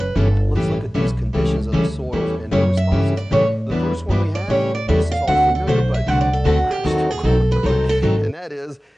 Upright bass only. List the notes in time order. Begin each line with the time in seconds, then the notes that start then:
Already playing: F#1
0.16 G1
0.55 A1
0.95 B1
1.34 C#2
1.74 D2
2.13 E2
2.52 F#2
2.92 G2
3.31 A2
3.70 E2
4.09 G2
4.48 A2
4.89 E2
5.28 D2
5.67 B1
6.06 C2
6.45 D2
6.69 muted upright bass stroke
6.85 D#2
7.23 B1
7.64 C2
8.02 G#1